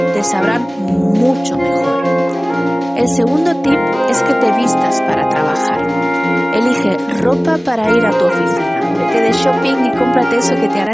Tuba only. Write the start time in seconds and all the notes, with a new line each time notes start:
0.40 A#1
0.89 F2
1.54 A#1
2.03 F2
2.51 A#1
3.00 F2
3.64 F1
4.12 C2
4.61 F1
5.10 C2
5.74 A#1
6.23 F2
6.71 A#1
7.20 F2
7.84 A#1
8.32 F2
8.81 A#1
9.28 F2
9.94 A#1
10.41 F2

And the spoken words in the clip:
te sabrán mucho mejor. El segundo tip es que te vistas para trabajar. Elige ropa para ir a tu oficina. Vete de shopping y cómprate eso que te hará